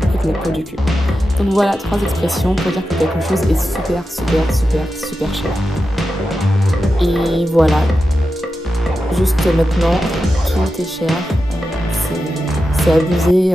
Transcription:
0.02 A1 C#4 E4 A4, kick, closed hi-hat
0.24 G1, closed hi-hat
0.35 cross-stick
0.45 closed hi-hat
0.66 closed hi-hat
0.78 C#2
0.87 snare, closed hi-hat
1.09 kick, cross-stick
1.20 closed hi-hat
1.30 closed hi-hat
1.51 closed hi-hat
1.55 closed hi-hat
1.58 closed hi-hat
1.63 cross-stick
1.73 closed hi-hat
1.84 A1
1.94 closed hi-hat
2.05 C#2, cross-stick
2.15 E2, closed hi-hat
2.36 kick, closed hi-hat
2.58 snare, closed hi-hat
2.69 cross-stick
2.90 E2, snare, closed hi-hat
3.00 closed hi-hat
3.21 closed hi-hat
3.25 closed hi-hat
3.29 closed hi-hat
3.33 cross-stick
3.43 G1 D4 G4 A#4, kick, closed hi-hat, ride
3.64 F1, closed hi-hat
3.75 cross-stick
3.85 closed hi-hat, ride
4.07 closed hi-hat
4.18 A#1
4.28 snare, closed hi-hat, ride
4.49 kick, cross-stick
4.61 closed hi-hat
4.70 closed hi-hat, ride
4.92 closed hi-hat
4.95 closed hi-hat
4.99 closed hi-hat
5.03 cross-stick
5.13 closed hi-hat, ride
5.24 G1
5.34 closed hi-hat
5.46 A#1, cross-stick
5.55 G1, closed hi-hat, ride
5.77 kick, closed hi-hat
5.98 snare, closed hi-hat, ride
6.10 cross-stick
6.19 G1
6.31 snare, closed hi-hat
6.41 G2, closed hi-hat, ride
6.62 closed hi-hat
6.66 closed hi-hat
6.69 closed hi-hat
6.73 cross-stick
6.83 A#1 D4 F4, kick, closed hi-hat, ride
7.04 F1, closed hi-hat
7.16 cross-stick
7.26 closed hi-hat, ride
7.47 closed hi-hat
7.58 D2
7.68 snare, closed hi-hat, ride
7.90 kick, cross-stick
8.01 closed hi-hat
8.11 closed hi-hat, ride
8.32 closed hi-hat
8.36 closed hi-hat
8.39 closed hi-hat
8.43 cross-stick
8.53 closed hi-hat, ride
8.65 A#1
8.75 closed hi-hat
8.86 D2, cross-stick, closed hi-hat
8.96 A#1, closed hi-hat, ride
9.17 A#1, kick, closed hi-hat
9.39 snare, closed hi-hat, ride
9.50 A#1, cross-stick
9.71 snare, closed hi-hat
9.81 snare, closed hi-hat, ride
9.92 F1, snare
10.02 snare, closed hi-hat
10.06 closed hi-hat
10.09 closed hi-hat
10.14 F1, snare
10.24 D2 D3 D4 F4 A4 A5, kick, closed hi-hat, ride, crash
10.35 cross-stick
10.45 closed hi-hat
10.56 A4, closed hi-hat
10.66 closed hi-hat, ride
10.78 closed hi-hat
10.80 closed hi-hat
10.84 closed hi-hat
11.03 E5
11.09 snare, closed hi-hat, ride
11.30 kick, closed hi-hat
11.51 closed hi-hat, ride
11.63 cross-stick
11.72 A1, closed hi-hat
11.94 closed hi-hat, ride
12.05 cross-stick
12.15 closed hi-hat
12.26 closed hi-hat
12.36 closed hi-hat, ride
12.48 D2, closed hi-hat
12.50 closed hi-hat
12.54 kick, closed hi-hat
12.79 snare, closed hi-hat, ride
13.00 cross-stick, closed hi-hat
13.11 D2, snare
13.21 closed hi-hat, ride

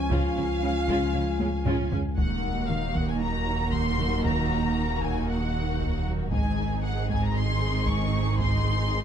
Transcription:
Already playing: C#2 F3 C#4 G#5
0.09 C#2 C#3 C#4 F4 F5, taiko
0.35 C#2 C#3 F3 C#4
0.62 C#2 C#3 G#3 C#4
0.87 C#2 C#3 C#4 F4, taiko
1.13 C#2 C#3 G#3 C#4
1.39 C#2 C#3 G#3 C#4, taiko high
1.65 C#2 C#3 C#4 F4, taiko low-mid
1.91 C#2 C#3 G#3 C#4, taiko low
2.17 D#1 D#2 D#3 A#3 D#4 F#4 A#4 F#5, taiko
2.44 D#4
2.68 D#4 F5, taiko mid
2.95 D#3 F#5, taiko
3.09 G#5
3.21 F#3 A#5
3.47 D#4
3.73 D#3 C6, taiko
3.99 F#3, taiko mid
4.24 D#3 A#5, taiko
4.51 D#4
4.77 D#4
5.02 D#3 G#5, taiko
5.29 F#3 F#5
5.55 D#4
5.80 D#3, taiko
6.07 F#3
6.31 G#1 G#2 D#3 G#3 C4 D#4 G#4 G#5, taiko
6.58 G#4
6.84 G#4 F#5
7.09 G#3 G#5, taiko
7.23 A#5
7.36 C4 C6
7.61 G#4
7.87 G#3 C#6, taiko
8.13 C4
8.39 G#3 C6, taiko
8.65 G#4
8.91 G#4

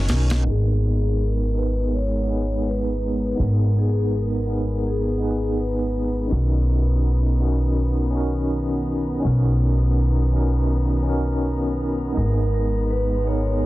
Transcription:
Already playing: D#3 C#4 D#4 F#4 A#4 A#5
0.09 B1, snare, ride
0.30 snare, ride
0.42 G#1 G#3 B3 D#4 A#5
0.47 G#4 A#4
1.21 A#4
1.54 B3 D#4 G#4 A#4
1.58 B4
1.94 C#5
2.25 B3 D#4
2.29 G#4 B4
2.68 B4
3.35 B3 D#4
3.39 G#1 G#4 A#4
3.78 G#4
4.15 A#4
4.46 B3 D#4 G#4 A#4
4.80 A#4
4.88 G#4
5.18 B3 D#4
5.22 G#4 B4
5.60 B4
6.28 D#3 C#4 D#4
6.32 B1 F#4 A#4
7.39 C#4 D#4 F#4 A#4
8.11 C#4 D#4
8.15 F#4 A#4
9.20 C#4 D#4
9.24 B1 F#4 A#4
10.32 C#4 D#4 F#4 A#4
11.02 C#4 D#4
11.07 F#4 A#4
12.12 B3 D#4
12.17 G#1 G#3 G#4 A#4 A#5
12.54 A#4
12.90 B4
13.24 B3 D#4 G#4 A#4 C#5

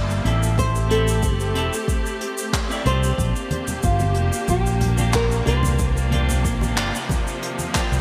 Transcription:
Already playing: G1 F3 G3 A#3 D5 A5
0.10 shaker
0.24 A1 C4 E4 G4 A4, closed hi-hat
0.43 shaker
0.58 A3 C4 G4 C5, kick, shaker
0.76 shaker
0.89 C4 E4 G4 A4, closed hi-hat
1.08 shaker
1.23 G1, kick, shaker
1.40 shaker
1.54 E1 C4 E4 G4 A4, closed hi-hat
1.73 shaker
1.88 kick, shaker
2.06 shaker
2.21 closed hi-hat
2.38 shaker
2.53 kick, clap, shaker
2.69 C4 E4 G4 D5, shaker
2.83 C2 C4 D4 C5, closed hi-hat
2.88 F4 G4
3.04 shaker
3.18 A#1 A#3 D4 G4, kick, shaker
3.36 shaker
3.51 closed hi-hat, high conga
3.68 low conga, shaker
3.83 G1 F4, kick, shaker
4.00 high bongo, high conga, shaker
4.14 F1, closed hi-hat
4.33 high bongo, shaker
4.48 A#1 G4, kick, high conga, shaker
4.66 shaker
4.81 closed hi-hat, low conga
4.97 C4 D4 F4 G4, high conga, shaker
5.13 A#4, kick, clap, shaker
5.32 shaker
5.45 C2 A#3 D4 F4 G4 C5, closed hi-hat, high bongo
5.63 high conga, low conga, shaker
5.79 C3 F3, kick, shaker
5.97 shaker
6.11 A#3 D4 F4 G4, closed hi-hat, high conga
6.29 low conga, shaker
6.45 A#1, kick, shaker
6.61 high bongo, high conga, shaker
6.76 G1 A#3 D4 F4 G4, clap, closed hi-hat
6.95 shaker
7.09 kick, high conga, shaker
7.28 shaker
7.43 closed hi-hat
7.59 high conga, shaker
7.74 A#3 D4 F4 G4, kick, clap, shaker
7.92 C2, shaker

